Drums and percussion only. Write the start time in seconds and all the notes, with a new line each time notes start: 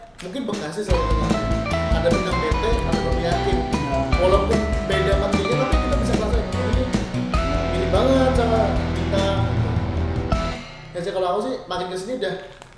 0.52 snare
0.90 kick, ride
1.10 kick, ride
1.22 snare
1.30 snare, ride
1.51 kick, snare, ride
1.71 ride
1.91 kick, ride
2.11 snare, ride
2.31 ride
2.51 kick, ride
2.72 kick, ride
2.92 snare, ride
3.12 kick, ride
3.32 ride
3.52 kick, ride
3.73 snare, ride
3.94 ride
4.13 kick, ride
4.33 kick, ride
4.52 snare, clap, ride
4.72 kick, snare, ride
4.92 ride
5.12 kick, ride
5.33 snare, clap, ride
5.52 ride
5.72 kick, ride
5.92 kick, ride
6.04 snare
6.13 snare, clap, ride
6.33 kick, ride
6.52 ride
6.73 kick, ride
6.93 snare, clap, ride
7.14 ride
7.34 kick, clap, crash
7.54 kick, crash
7.75 crash
7.95 kick, crash
8.16 crash
8.35 kick, crash
8.56 crash
8.76 kick, crash
8.96 crash
9.17 snare
9.37 high tom
9.57 high tom
9.76 mid tom
9.97 mid tom
10.16 floor tom
10.32 kick, snare, crash